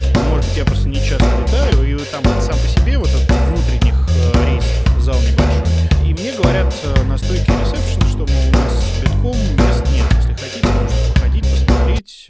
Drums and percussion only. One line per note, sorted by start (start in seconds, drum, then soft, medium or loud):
0.03 closed hi-hat medium
0.14 kick loud
0.14 snare loud
0.14 closed hi-hat medium
0.41 open hi-hat medium
0.55 closed hi-hat soft
0.67 kick loud
0.67 closed hi-hat medium
0.94 open hi-hat medium
1.08 closed hi-hat soft
1.20 kick loud
1.20 snare loud
1.20 closed hi-hat medium
1.47 open hi-hat medium
1.59 snare soft
1.59 closed hi-hat soft
1.72 kick loud
1.72 closed hi-hat medium
1.98 open hi-hat medium
2.13 closed hi-hat medium
2.24 kick loud
2.24 snare loud
2.24 closed hi-hat medium
2.52 open hi-hat medium
2.65 closed hi-hat soft
2.77 kick loud
2.77 closed hi-hat medium
3.04 open hi-hat medium
3.17 closed hi-hat medium
3.29 kick loud
3.29 snare loud
3.29 closed hi-hat medium
3.56 open hi-hat medium
3.68 closed hi-hat soft
3.81 kick loud
3.81 closed hi-hat medium
4.07 open hi-hat medium
4.23 closed hi-hat medium
4.34 kick loud
4.34 snare loud
4.34 closed hi-hat medium
4.61 open hi-hat medium
4.74 closed hi-hat soft
4.86 kick loud
4.86 closed hi-hat medium
5.12 open hi-hat medium
5.26 closed hi-hat soft
5.38 kick loud
5.38 snare loud
5.38 closed hi-hat medium
5.65 open hi-hat medium
5.78 closed hi-hat soft
5.91 kick loud
5.91 closed hi-hat medium
6.17 open hi-hat medium
6.32 closed hi-hat medium
6.43 kick loud
6.43 snare loud
6.43 closed hi-hat medium
6.70 open hi-hat medium
6.84 closed hi-hat soft
6.96 kick loud
6.96 closed hi-hat medium
7.22 open hi-hat medium
7.36 closed hi-hat medium
7.48 kick medium
7.48 snare loud
7.48 closed hi-hat medium
7.75 open hi-hat medium
7.88 closed hi-hat soft
8.01 kick loud
8.01 closed hi-hat medium
8.27 open hi-hat medium
8.42 closed hi-hat medium
8.53 kick loud
8.53 snare loud
8.53 closed hi-hat medium
8.80 open hi-hat medium
8.94 closed hi-hat soft
9.06 kick loud
9.06 closed hi-hat medium
9.32 open hi-hat medium
9.45 closed hi-hat soft
9.58 kick loud
9.58 snare loud
9.58 closed hi-hat medium
9.85 open hi-hat medium
9.97 snare soft
9.97 closed hi-hat soft
10.10 kick loud
10.10 closed hi-hat medium
10.37 open hi-hat medium
10.52 closed hi-hat medium
10.63 kick loud
10.63 snare loud
10.63 closed hi-hat medium
10.90 open hi-hat medium
11.04 closed hi-hat soft
11.16 kick loud
11.16 closed hi-hat medium
11.43 open hi-hat medium
11.56 closed hi-hat soft
11.68 kick loud
11.68 snare loud
11.68 closed hi-hat medium